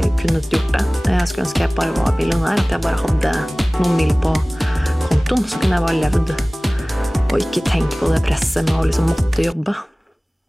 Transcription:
Already playing: C2
0.03 C4 E4, kick, closed hi-hat, cabasa, shaker
0.18 snare, closed hi-hat, cabasa
0.28 C2, finger snap, kick, open hi-hat, ride, high conga, shaker
0.43 closed hi-hat, high bongo, cabasa
0.54 E4 G4, kick, snare, closed hi-hat, cabasa, shaker
0.68 C2, closed hi-hat, high conga, cabasa
0.79 G3 C4 D4 E4 A4, open hi-hat, ride, high bongo, shaker
0.94 G4 B4, snare, closed hi-hat, cabasa
1.04 C2, kick, closed hi-hat, high conga, cabasa, shaker
1.19 finger snap, snare, closed hi-hat, low conga, cabasa
1.30 open hi-hat, ride, high bongo, shaker
1.45 E4 G4, closed hi-hat, high conga, cabasa
1.55 C2, kick, snare, closed hi-hat, cabasa, shaker
1.70 closed hi-hat, high bongo, cabasa
1.81 G3 C4 D4 E4 C5, open hi-hat, ride, shaker
1.95 A1, closed hi-hat, high conga, low conga, cabasa
2.06 C4 A4, kick, closed hi-hat, cabasa, shaker
2.21 snare, closed hi-hat, high bongo, cabasa
2.32 A1, finger snap, open hi-hat, ride, high conga, shaker
2.47 C4 A4, closed hi-hat, cabasa
2.57 kick, snare, closed hi-hat, high bongo, cabasa, shaker
2.71 A1, closed hi-hat, high conga, low conga, cabasa
2.82 A3 C4 D4 G4 B4, open hi-hat, ride, shaker
2.97 closed hi-hat, cabasa
3.08 A1 A3 C4 D4 E4 G4 B4, kick, closed hi-hat, high bongo, high conga, cabasa, shaker
3.23 finger snap, closed hi-hat, cabasa
3.33 A3 C4 D4 F#4 G4 B4, open hi-hat, ride, shaker
3.48 closed hi-hat, high bongo, high conga, cabasa
3.59 A1, kick, snare, closed hi-hat, cabasa, shaker
3.73 E3 B3 C4 D4 F#4 A4, snare, closed hi-hat, cabasa
3.84 open hi-hat, ride
3.99 D2, closed hi-hat, high bongo, high conga, cabasa
4.10 D4 F#4, kick, closed hi-hat, cabasa, shaker
4.24 snare, closed hi-hat, cabasa
4.35 D2, finger snap, kick, open hi-hat, ride, high bongo, high conga, shaker
4.50 closed hi-hat, cabasa
4.60 F#4 A4, kick, snare, closed hi-hat, cabasa, shaker
4.75 D2, closed hi-hat, high conga, cabasa
4.85 E3 B3 C4 D4 F#4, open hi-hat, ride, high bongo, shaker
5.01 A4 C5, snare, closed hi-hat, cabasa
5.11 D2, kick, snare, closed hi-hat, high conga, cabasa, shaker
5.26 finger snap, closed hi-hat, high bongo, low conga, cabasa
5.37 open hi-hat, ride, shaker
5.52 E3 B3 C4 D4 F#4 A4, snare, closed hi-hat, high conga, cabasa, shaker
5.62 D2, kick, snare, closed hi-hat, cabasa
5.77 closed hi-hat, high bongo, cabasa, shaker
5.87 E3 B3 C4 D4 E4, snare, open hi-hat, ride, shaker
6.02 A1, closed hi-hat, high conga, low conga, cabasa
6.13 E4 G4, kick, closed hi-hat, cabasa, shaker
6.28 snare, closed hi-hat, high bongo, cabasa
6.38 A1, finger snap, open hi-hat, ride, high conga, shaker
6.53 E4 G4, closed hi-hat, cabasa
6.64 kick, snare, closed hi-hat, cabasa, shaker
6.78 A1, closed hi-hat, high bongo, high conga, low conga, cabasa
6.89 A3 C4 D4 G4 B4, open hi-hat, ride, shaker
7.04 closed hi-hat, cabasa
7.14 A1 A3 C4 D4 F#4 G4 B4, kick, closed hi-hat, high bongo, high conga, cabasa, shaker
7.30 finger snap, closed hi-hat, cabasa
7.40 A3 C4 D4 E4 G4 B4, open hi-hat, ride, shaker
7.55 closed hi-hat, high conga, cabasa
7.66 A1, kick, snare, closed hi-hat, high bongo, cabasa, shaker
7.80 A3 C4 D4 E4 G4 B4, snare, closed hi-hat, cabasa
7.91 open hi-hat, ride
8.05 C2, closed hi-hat, high bongo, high conga, cabasa
8.16 C4 E4, kick, closed hi-hat, cabasa, shaker
8.31 snare, closed hi-hat, cabasa
8.42 C2, finger snap, kick, open hi-hat, ride, high conga, shaker
8.57 closed hi-hat, high bongo, cabasa
8.67 E4 G4, kick, snare, closed hi-hat, cabasa, shaker
8.82 C2, closed hi-hat, high conga, cabasa
8.93 G3 C4 D4 E4 A4, open hi-hat, ride, high bongo, shaker
9.08 G4 B4, snare, closed hi-hat, cabasa
9.18 C2, kick, closed hi-hat, high conga, cabasa, shaker
9.32 finger snap, snare, closed hi-hat, low conga, cabasa
9.44 open hi-hat, ride, high bongo, shaker

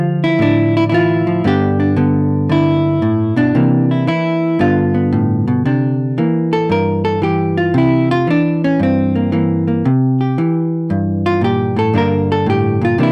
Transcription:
Already playing: D3 F3 F4 G4
0.24 E4
0.39 A2 D4
0.77 E4
0.89 E3 E4
0.94 F4
1.27 F3
1.44 G2 D3 B3 D4 G4
1.80 D4
1.97 D3 B3
2.49 D3 E4
3.02 A2
3.36 B2 D4
3.55 C3 E3 A#3
3.91 E4
4.07 E3 E4
4.59 G2 D3 B3 F4
4.94 B3
5.13 A2
5.48 B2
5.65 C3 D4
6.18 E3 A#3
6.53 A4
6.69 G2 A#4
7.05 A4
7.22 E3 G4
7.57 F4
7.74 C3 E4
8.11 F4
8.27 E3 D4
8.64 C#4
8.79 G2 C4
9.15 A#3
9.32 E3 A#3
9.68 A#3
9.85 C3
10.21 G4
10.38 E3
10.90 G2
11.26 F4
11.41 A#2 G4
11.76 A2 A4
11.94 G2 D3 A#3 D4
11.98 A#4
12.32 A4
12.46 A2 G4
12.81 A#2 F4
12.98 C3 E3 A#3 D4
13.03 E4

